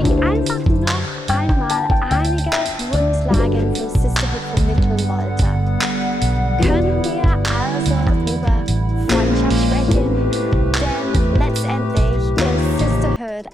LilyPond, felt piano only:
\new Staff \with { instrumentName = "Felt piano" } { \time 4/4 \key g \major \tempo 4 = 73 << { r4. g''8 a''16 g''16 g''8 e''8 d''8 | r1 | r1 | r1 | } \\ { <d d' e' g' b' c''>1 | <g d' fis' a' b'>1 | <e b fis' g' d''>2. <bes, bes des' aes' c''>4 | <a, a b c' g' b'>2. <ees bes f' g' des''>4 | } >> }